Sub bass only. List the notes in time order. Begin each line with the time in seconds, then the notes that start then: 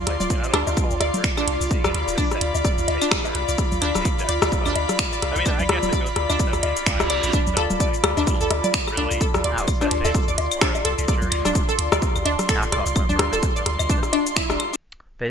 0.07 D2
0.20 D1
0.54 D2
0.67 D2
0.91 D2
1.00 D2
1.47 C2
1.61 C2
1.84 D2
1.94 D2
2.08 D1
2.41 D2
2.55 D2
2.78 D2
2.88 D2
3.35 C2
3.49 C2
3.72 D2
3.82 D2
3.95 D1
4.29 D2
4.42 D2
4.66 D2
4.76 D2
5.22 C2
5.36 C2
5.59 D2
5.69 D2
5.83 D1
6.16 D2
6.30 D2
6.53 D2
6.63 D2
6.87 D2
7.10 C2
7.24 A1
7.47 D2
7.57 D2
7.70 D1
8.04 D2
8.17 D2
8.41 D2
8.51 D2
8.97 C2
9.11 C2
9.34 D2
9.44 D2
9.58 D1
9.91 D2
10.05 D2
10.28 D2
10.38 D2
10.85 C2
10.98 C2
11.22 D2
11.32 D2
11.45 D1
11.79 D2
11.92 D2
12.16 D2
12.26 D2
12.72 C2
12.86 C2
13.09 D2
13.19 D2
13.33 D1
13.66 D2
13.80 D2
14.50 D1